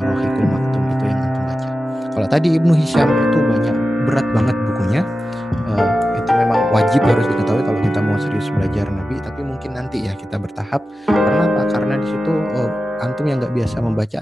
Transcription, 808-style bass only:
0.00 0.39 C2 loud
0.43 1.92 C3 loud
2.98 5.48 A#1 loud
5.52 7.00 A#1 loud
7.04 7.82 G1 loud
7.81 8.53 D3 medium
8.57 10.05 D2 loud
11.11 13.61 G#1 loud
13.65 14.00 G#1 loud

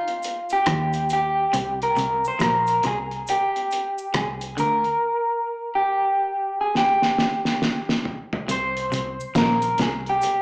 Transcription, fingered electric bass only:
0.67 1.45 D#2 medium
1.54 1.93 C2 loud
1.98 2.22 C2 medium
2.41 2.80 A#1 medium
2.85 3.24 C2 medium
4.15 4.54 C2 medium
4.59 4.83 D2 medium
8.49 8.88 C2 loud
8.92 9.17 C2 medium
9.35 9.74 A#1 medium
9.79 10.18 C2 loud

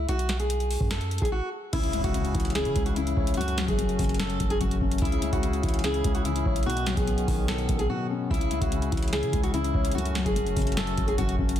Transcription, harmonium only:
1.73 3.36 C#3 medium
1.73 11.55 C#4 medium
1.73 3.36 E4 medium
1.73 3.36 G#4 medium
3.37 5.00 A3 medium
3.37 5.00 F#4 medium
5.02 6.64 C#3 medium
5.02 6.65 E4 medium
5.02 6.65 G#4 medium
6.66 8.29 D#3 medium
6.66 8.29 B3 medium
8.31 9.93 C#3 medium
8.31 9.93 E4 medium
8.31 9.93 G#4 medium
9.95 11.58 A3 medium
9.95 11.58 F#4 medium

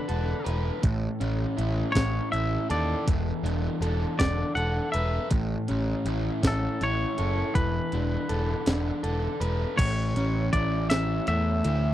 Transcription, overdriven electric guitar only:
0.00 2.09 E3 medium
0.00 0.84 D4 medium
0.00 0.09 A4 medium
0.09 1.57 A4 medium
0.45 0.83 B4 medium
0.82 2.70 A2 medium
1.20 1.94 C#4 medium
1.58 2.32 E4 medium
1.96 3.08 C#4 medium
2.32 3.47 E4 medium
2.70 3.82 A4 medium
3.07 6.57 E3 medium
3.44 4.18 D4 medium
3.82 4.55 A4 medium
4.19 5.31 D4 medium
4.56 6.07 A4 medium
4.94 5.31 B4 medium
5.30 7.17 A2 medium
5.68 6.42 C#4 medium
6.07 6.82 E4 medium
6.43 7.55 C#4 medium
6.82 7.96 E4 medium
7.18 8.29 A4 medium
7.55 9.41 E3 medium
7.93 8.66 D4 medium
8.29 9.02 A4 medium
8.67 9.79 D4 medium
9.03 9.78 A4 medium
9.40 9.78 B4 medium
9.77 11.64 A2 medium
10.17 10.89 C#4 medium
10.53 11.64 E4 medium
10.90 11.93 C#4 medium
11.28 11.93 A3 medium
11.65 11.93 E4 medium

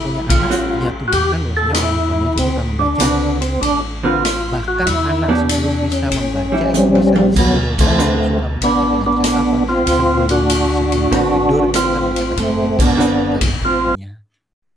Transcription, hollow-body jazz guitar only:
0.50 0.88 G3 soft
0.50 0.88 C#4 soft
0.50 0.88 F#4 medium
3.00 3.38 D3 medium
3.00 3.38 C4 medium
3.00 3.38 F#4 medium
3.00 3.38 B4 medium
4.03 4.22 D3 medium
4.03 4.22 C4 medium
4.03 4.22 F#4 medium
4.03 4.23 B4 medium
5.28 5.47 E3 medium
5.28 5.47 B3 medium
5.28 5.47 D4 medium
5.28 5.48 G4 medium
6.52 7.32 G3 medium
6.52 7.32 E4 medium
7.98 8.37 D3 medium
7.98 8.37 C4 soft
7.98 8.37 F#4 medium
7.98 8.37 B4 medium
11.12 12.08 D3 medium
11.12 12.08 C4 medium
11.12 12.08 F#4 medium
11.12 12.08 B4 medium
12.97 13.36 D3 medium
12.97 13.36 C4 medium
12.97 13.36 F#4 medium
12.97 13.37 B4 medium

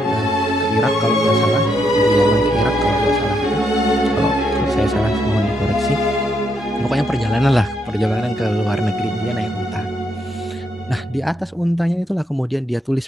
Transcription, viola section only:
0.05 0.84 A3 medium
0.05 0.83 C#4 medium
0.86 1.66 A3 medium
0.86 1.66 C#4 medium
1.67 2.51 G#3 medium
1.67 2.52 D4 medium
2.53 3.42 G#3 medium
2.53 3.42 D4 medium
3.44 5.40 A3 medium
3.44 5.44 C#4 medium
5.43 6.56 G#3 medium
5.43 6.57 B3 medium
6.57 7.52 G#3 medium
6.57 7.53 B3 medium
7.87 10.90 A3 medium
7.87 10.90 F#4 soft

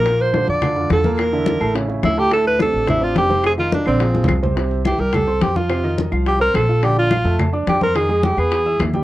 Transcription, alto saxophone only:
0.00 0.23 A#4 loud
0.21 0.49 C5 loud
0.50 0.88 D5 medium
0.93 1.13 A4 medium
1.13 1.22 A4 medium
1.21 1.76 A#4 medium
2.05 2.20 E4 medium
2.19 2.32 G4 loud
2.34 2.46 A4 loud
2.47 2.59 B4 loud
2.62 2.87 A4 loud
2.90 3.05 E4 loud
3.03 3.17 F4 medium
3.18 3.43 G4 medium
3.46 3.52 G#4 loud
3.60 3.72 F4 medium
3.74 3.87 D4 medium
3.87 4.39 C4 medium
4.87 5.01 G4 medium
5.00 5.16 A#4 loud
5.14 5.44 A4 medium
5.43 5.58 G4 medium
5.57 5.99 F4 medium
6.27 6.40 G4 medium
6.41 6.57 A#4 loud
6.56 6.86 A4 loud
6.85 6.98 G4 medium
6.99 7.37 F4 loud
7.69 7.82 G4 medium
7.83 7.98 A#4 loud
7.96 8.26 G#4 medium
8.25 8.41 G4 medium
8.39 8.81 G#4 loud

